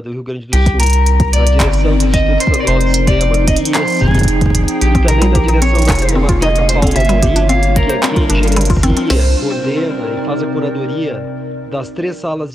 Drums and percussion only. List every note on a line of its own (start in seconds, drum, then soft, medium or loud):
0.53 closed hi-hat medium
0.66 kick loud
0.66 closed hi-hat soft
0.80 closed hi-hat medium
0.83 closed hi-hat medium
0.86 closed hi-hat medium
0.90 closed hi-hat soft
0.93 closed hi-hat medium
1.06 closed hi-hat medium
1.20 kick loud
1.20 closed hi-hat soft
1.33 closed hi-hat medium
1.47 closed hi-hat medium
1.60 kick loud
1.60 clap loud
1.60 closed hi-hat medium
1.73 closed hi-hat soft
2.00 closed hi-hat medium
2.14 kick loud
2.14 closed hi-hat medium
2.40 closed hi-hat medium
2.47 kick loud
2.54 closed hi-hat medium
2.67 closed hi-hat medium
2.81 closed hi-hat soft
2.94 closed hi-hat medium
3.07 kick loud
3.07 closed hi-hat medium
3.21 closed hi-hat medium
3.34 closed hi-hat soft
3.48 kick loud
3.48 closed hi-hat medium
3.56 closed hi-hat medium
3.65 closed hi-hat medium
3.74 clap loud
3.74 closed hi-hat medium
3.88 closed hi-hat soft
3.90 closed hi-hat soft
3.92 closed hi-hat soft
3.94 closed hi-hat soft
3.97 closed hi-hat soft
3.99 kick medium
3.99 closed hi-hat soft
4.04 kick medium
4.08 kick medium
4.11 kick medium
4.15 kick medium
4.15 closed hi-hat soft
4.18 kick medium
4.18 closed hi-hat soft
4.21 kick loud
4.21 closed hi-hat soft
4.25 kick loud
4.25 closed hi-hat medium
4.41 kick loud
4.41 closed hi-hat soft
4.46 kick medium
4.50 kick medium
4.55 kick medium
4.55 closed hi-hat medium
4.59 kick soft
4.64 kick soft
4.68 closed hi-hat medium
4.81 closed hi-hat medium
4.95 kick loud
4.95 closed hi-hat soft
5.08 closed hi-hat medium
5.22 closed hi-hat medium
5.35 kick loud
5.35 closed hi-hat medium
5.48 closed hi-hat soft
5.62 closed hi-hat medium
5.75 closed hi-hat soft
5.79 closed hi-hat soft
5.82 closed hi-hat soft
5.85 clap loud
5.85 closed hi-hat soft
5.89 kick loud
5.89 closed hi-hat medium
5.92 closed hi-hat soft
5.95 closed hi-hat soft
5.99 closed hi-hat soft
6.02 closed hi-hat soft
6.09 closed hi-hat medium
6.29 kick loud
6.29 closed hi-hat medium
6.42 closed hi-hat medium
6.56 closed hi-hat soft
6.69 closed hi-hat medium
6.82 kick loud
6.82 closed hi-hat soft
6.87 closed hi-hat soft
6.91 closed hi-hat soft
6.96 closed hi-hat soft
7.00 closed hi-hat soft
7.05 closed hi-hat soft
7.09 closed hi-hat soft
7.23 kick loud
7.23 closed hi-hat medium
7.36 closed hi-hat medium
7.49 closed hi-hat soft
7.63 closed hi-hat soft
7.76 kick loud
7.76 closed hi-hat medium
7.89 closed hi-hat medium
8.03 clap loud
8.16 kick loud
8.16 closed hi-hat soft
8.30 closed hi-hat medium
8.43 closed hi-hat soft
8.48 closed hi-hat soft
8.52 closed hi-hat soft
8.56 closed hi-hat medium
8.61 closed hi-hat soft
8.65 closed hi-hat soft
8.70 kick loud
8.70 closed hi-hat soft
8.77 kick medium
8.83 kick medium
8.83 closed hi-hat medium
8.90 kick medium
8.97 closed hi-hat medium
9.10 snare loud
9.10 crash medium